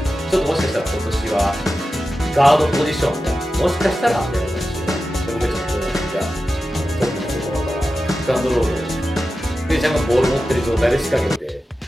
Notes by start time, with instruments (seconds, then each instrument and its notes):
Already playing: analog synth pad C#4
0.05 analog synth bass E2, analog synth pad A3 B3, analog polysynth B3 C#4 E4 A4 C#5, kick, closed hi-hat, shaker
0.19 analog synth bass E2, closed hi-hat, shaker
0.32 analog synth bass E1, analog polysynth B3 C#4 E4 A4 C#5, closed hi-hat, shaker
0.46 analog synth bass E2, analog polysynth B3 C#4 E4 A4 C#5, closed hi-hat, shaker
0.59 analog synth bass E2, analog polysynth B3 C#4 E4 A4 C#5, snare, closed hi-hat, shaker
0.72 closed hi-hat, shaker
0.86 analog synth bass E2, analog polysynth B3 C#4 E4 A4 C#5, kick, closed hi-hat, shaker
0.99 analog synth bass E2, closed hi-hat, shaker
1.12 analog synth bass E1, analog polysynth B3 C#4 E4 A4 C#5, kick, closed hi-hat, shaker
1.26 snare, closed hi-hat, shaker
1.39 analog synth bass E2, analog polysynth B3 C#4 E4 A4 C#5, kick, closed hi-hat, shaker
1.53 analog synth bass E1, analog polysynth B3 C#4 E4 A4 C#5, closed hi-hat, shaker
1.66 analog synth bass E2, snare, closed hi-hat, shaker
1.79 analog polysynth B3 C#4 E4 A4 C#5, closed hi-hat, shaker
1.93 analog synth bass E2, analog polysynth B3 C#4 E4 A4 E5, open hi-hat, shaker
2.06 analog synth bass E1, closed hi-hat, shaker
2.19 analog synth bass E2, synth arpeggio sound E3, analog synth pad E3 F#4 G#4, analog polysynth E4 F#4 G#4 B4 F#5, kick, closed hi-hat, shaker
2.33 analog synth bass E1, closed hi-hat, shaker
2.45 analog synth bass E2, synth arpeggio sound F#3, analog polysynth E4 F#4 G#4 B4 F#5, closed hi-hat, shaker
2.60 analog synth bass E2, analog polysynth E4 F#4 G#4 B4 F#5, closed hi-hat, shaker
2.73 analog synth bass C#3, synth arpeggio sound G#3, analog polysynth E4 F#4 G#4 B4 F#5, snare, closed hi-hat, shaker
2.86 closed hi-hat, shaker
2.99 analog synth bass C#3, synth arpeggio sound B3, analog polysynth E4 F#4 G#4 B4 F#5, kick, closed hi-hat, shaker
3.13 analog synth bass C#3, closed hi-hat, shaker
3.26 analog synth bass E2, analog polysynth E4 F#4 G#4 B4 F#5, synth arpeggio sound E4, kick, closed hi-hat, shaker
3.41 closed hi-hat, shaker
3.53 analog synth bass E2, synth arpeggio sound E3, analog polysynth E4 F#4 G#4 B4 F#5, kick, closed hi-hat, shaker
3.67 analog synth bass E2, analog polysynth E4 F#4 G#4 B4 F#5, closed hi-hat, shaker
3.80 analog synth bass B1, synth arpeggio sound F#3, analog polysynth E4 F#4 G#4 B4 F#5, snare, closed hi-hat, shaker
3.94 closed hi-hat, shaker
4.07 analog synth bass B1, synth arpeggio sound G#3, analog polysynth E4 F#4 G#4 B4 F#5, open hi-hat, shaker
4.20 analog synth bass B1, closed hi-hat, shaker
4.34 analog synth bass E2, synth arpeggio sound C#3, analog synth pad C#4 F#4 A4, analog polysynth F#4 A4 C#5, kick, closed hi-hat, shaker
4.47 analog synth bass E2, closed hi-hat, shaker
4.60 analog synth bass E1, synth arpeggio sound F#3, analog polysynth F#4 A4 C#5, closed hi-hat, shaker
4.74 analog synth bass E2, analog polysynth F#4 A4 C#5, closed hi-hat, shaker
4.87 analog synth bass E2, synth arpeggio sound A3, analog polysynth F#4 A4 C#5, snare, closed hi-hat, shaker
5.01 closed hi-hat, shaker
5.14 analog synth bass E2, synth arpeggio sound C#4, analog polysynth F#4 A4 C#5, kick, closed hi-hat, shaker
5.28 analog synth bass E2, closed hi-hat, shaker
5.40 analog synth bass E1, analog polysynth F#4 A4 C#5, synth arpeggio sound F#4, kick, closed hi-hat, shaker
5.54 snare, closed hi-hat, shaker
5.68 analog synth bass E2, synth arpeggio sound C#3, analog polysynth F#4 A4 C#5, kick, closed hi-hat, shaker
5.81 analog synth bass E1, analog polysynth F#4 A4 C#5, closed hi-hat, shaker
5.94 analog synth bass E1, synth arpeggio sound F#3, analog polysynth F#4 A4 C#5, snare, closed hi-hat, shaker
6.08 closed hi-hat, shaker
6.21 analog synth bass E2, synth arpeggio sound A3, analog polysynth F#4 A4 C#5, open hi-hat, shaker
6.34 analog synth bass E1, closed hi-hat, shaker
6.48 analog synth bass E2, synth arpeggio sound C#3, analog synth pad E3 D#4 G#4, analog polysynth D#4 G#4 C#5, kick, closed hi-hat, shaker
6.61 analog synth bass E1, closed hi-hat, shaker
6.75 analog synth bass E2, synth arpeggio sound D#3, analog polysynth D#4 G#4 C#5, closed hi-hat, shaker
6.88 analog synth bass E2, analog polysynth D#4 G#4 C#5, closed hi-hat, shaker
7.01 analog synth bass C#3, synth arpeggio sound G#3, analog polysynth D#4 G#4 C#5, snare, closed hi-hat, shaker
7.15 closed hi-hat, shaker
7.29 analog synth bass C#3, synth arpeggio sound C#4, analog polysynth D#4 G#4 C#5, kick, closed hi-hat, shaker
7.42 analog synth bass C#3, closed hi-hat, shaker
7.55 analog synth bass E2, analog polysynth D#4 G#4 C#5, synth arpeggio sound D#4, kick, closed hi-hat, shaker
7.68 closed hi-hat, shaker
7.82 analog synth bass E2, synth arpeggio sound C#3, analog polysynth D#4 G#4 C#5, kick, closed hi-hat, shaker
7.95 analog synth bass E2, analog polysynth D#4 G#4 C#5, closed hi-hat, shaker
8.08 analog synth bass B1, synth arpeggio sound D#3, analog polysynth D#4 G#4 C#5, snare, closed hi-hat, shaker
8.22 closed hi-hat, shaker
8.35 analog synth bass B1, synth arpeggio sound G#3, analog polysynth D#4 G#4 C#5, open hi-hat, shaker
8.49 analog synth bass B1, closed hi-hat, shaker
8.62 analog synth bass E2, synth arpeggio sound C#3, analog synth pad A3 B3, analog polysynth B3 C#4 E4 A4 C#5, kick, closed hi-hat, shaker
8.76 analog synth bass E2, closed hi-hat, shaker
8.89 analog synth bass E1, synth arpeggio sound E3, analog polysynth B3 C#4 E4 A4 C#5, closed hi-hat, shaker
9.02 analog synth bass E2, analog polysynth B3 C#4 E4 A4 C#5, closed hi-hat, shaker
9.16 analog synth bass E2, synth arpeggio sound A3, analog polysynth B3 C#4 E4 A4 C#5, snare, closed hi-hat, shaker
9.30 closed hi-hat, shaker
9.43 analog synth bass E2, synth arpeggio sound B3, analog polysynth B3 C#4 E4 A4 C#5, kick, closed hi-hat, shaker
9.56 analog synth bass E2, closed hi-hat, shaker
9.70 analog synth bass E1, analog polysynth B3 C#4 E4 A4 C#5, synth arpeggio sound C#4, kick, closed hi-hat, shaker
9.83 snare, closed hi-hat, shaker
9.96 analog synth bass E2, synth arpeggio sound C#3, analog polysynth B3 C#4 E4 A4 C#5, kick, closed hi-hat, shaker
10.10 analog synth bass E1, analog polysynth B3 C#4 E4 A4 C#5, closed hi-hat, shaker
10.23 analog synth bass E1, synth arpeggio sound E3, analog polysynth B3 C#4 E4 A4 C#5, snare, closed hi-hat, shaker
10.36 closed hi-hat, shaker
10.50 analog synth bass E2, synth arpeggio sound A3, analog polysynth B3 C#4 E4 A4 C#5, open hi-hat, shaker
10.63 analog synth bass E1, closed hi-hat, shaker
10.77 analog synth bass E2, synth arpeggio sound E3, analog synth pad E3 F#4 G#4, analog polysynth E4 F#4 G#4 B4 F#5, kick, closed hi-hat, shaker
10.90 analog synth bass E1, closed hi-hat, shaker
11.03 analog synth bass E2, synth arpeggio sound F#3, analog polysynth E4 F#4 G#4 B4 F#5, closed hi-hat, shaker
11.17 analog synth bass E2, analog polysynth E4 F#4 G#4 B4 F#5, closed hi-hat, shaker
11.30 analog synth bass C#3, synth arpeggio sound G#3, analog polysynth E4 F#4 G#4 B4 F#5, snare, closed hi-hat, shaker